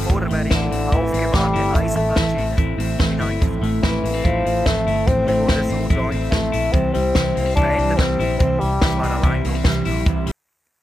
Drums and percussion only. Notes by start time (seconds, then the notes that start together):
0.10 kick, closed hi-hat
0.30 open hi-hat
0.51 kick, snare, closed hi-hat
0.72 open hi-hat
0.92 kick, closed hi-hat
1.14 open hi-hat
1.34 kick, snare, closed hi-hat
1.55 open hi-hat
1.75 kick, closed hi-hat
1.96 open hi-hat
2.16 kick, snare, closed hi-hat
2.38 open hi-hat
2.58 kick, closed hi-hat
2.80 open hi-hat
3.00 kick, snare, closed hi-hat
3.21 open hi-hat
3.42 kick, closed hi-hat
3.63 open hi-hat
3.83 kick, snare, closed hi-hat
4.05 open hi-hat
4.25 kick, closed hi-hat
4.46 open hi-hat
4.66 kick, snare, closed hi-hat
4.87 open hi-hat
5.08 kick, closed hi-hat
5.28 open hi-hat
5.48 kick, snare, closed hi-hat
5.70 open hi-hat
5.90 kick, closed hi-hat
6.12 open hi-hat
6.32 kick, snare, closed hi-hat
6.53 open hi-hat
6.74 kick, closed hi-hat
6.94 open hi-hat
7.15 kick, snare, closed hi-hat
7.37 open hi-hat
7.56 kick, closed hi-hat
7.79 open hi-hat
7.99 kick, snare, closed hi-hat
8.20 open hi-hat
8.40 kick, closed hi-hat
8.61 open hi-hat
8.82 kick, snare, closed hi-hat
9.03 open hi-hat
9.23 kick, closed hi-hat
9.44 open hi-hat
9.64 kick, snare, closed hi-hat
9.85 open hi-hat
10.06 kick, closed hi-hat
10.27 open hi-hat